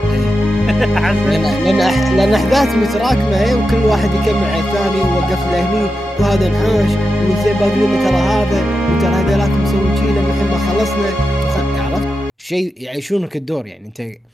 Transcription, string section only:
\new Staff \with { instrumentName = "String section" } { \time 4/4 \key des \major \tempo 4 = 78 << { <ees'' c'''>1 | <f'' des'''>1 | <ees'' c'''>1 | <f'' des'''>1 | } \\ { aes'1 | aes'1~ | aes'1~ | aes'1 | } >> }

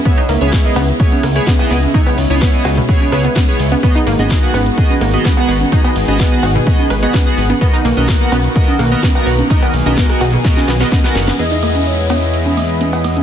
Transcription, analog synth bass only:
\new Staff \with { instrumentName = "Analog synth bass" } { \clef bass \time 4/4 \key b \major \tempo 4 = 127 r8 cis,16 cis,16 r8 cis,16 r8. cis,16 r8. cis,16 r16 | r8 cis,16 cis,16 r8 cis,16 r8. cis,16 r8. cis,16 r16 | r8 gis,,16 gis,,16 r8 gis,,16 r8. gis,,16 r8. gis,,16 r16 | r8 gis,,16 gis,,16 r8 gis,,16 r8. gis,,16 r8. gis,,16 r16 |
r8 b,,16 b,,16 r8 b,,16 r8. b,,16 r8. b,,16 r16 | r8 b,,16 b,,16 r8 b,,16 r8. b,,16 r8. fis,,16 r16 | e,1 | }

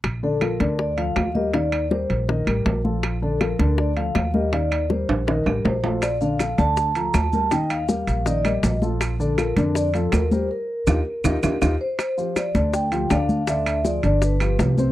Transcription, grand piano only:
\new Staff \with { instrumentName = "Grand piano" } { \time 4/4 \key bes \major \tempo 4 = 161 r8 <d d' d''>8 <f f' a'>8 <d d' d''>4 <f f' a'>4 <g g' bes'>8 | <ees ees' f''>4 <g g' bes'>4 <ees ees' ees''>8 <g g' bes'>4 <f f' a'>8~ | <f f' a'>8 <d d' d''>8 <f f' a'>8 <d d' d''>4 <f f' a'>4 <g g' bes'>8 | <ees ees' f''>4 <g g' bes'>4 <ees ees' ees''>8 <g g' bes'>4 <f f' a'>8~ |
<f f' a'>8 <d d' d''>8 <f f' a'>8 <d d' d''>4 <f f' a'>4 <g g' bes'>8 | <ees ees' ees''>4 <g g' bes'>4 <ees ees' ees''>8 <g g' bes'>4 <f f' a'>8~ | <f f' a'>8 <d d' d''>8 <f f' a'>8 <d d' d''>4 <f f' a'>4 <g g' bes'>8 | r4 <ees' f' g'>8 r8 <ees' f' g'>8 <ees' f' g'>8 <ees' f' g'>8 r8 |
r8 <f f' g'>4 <d d' d''>4 <f f' g'>8 <d d' d''>4 | <d d' d''>4 <f f' aes'>8 <d d' d''>4 <f f' g'>8 <f f' g'>8 <c c' c''>8 | }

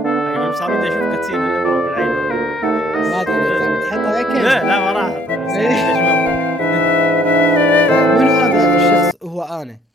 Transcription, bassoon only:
\new Staff \with { instrumentName = "Bassoon" } { \clef bass \time 2/4 \key a \minor \tempo 4 = 92 d4 e,4 | f,4 d,4 | dis,4 dis,4 | e,4 e,4 |
a,2 | gis,2 | a,4 d,4 | }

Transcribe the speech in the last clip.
يقول صار ودي أشوف كاتسين الإبرة بالعين هذه مش احس ما أدري إذا لا. تبي تحطها يا لا لا ما راح أحطها بس يعني إيه. بدي أشوفها بروحي فمن هذا الشخص هو أنا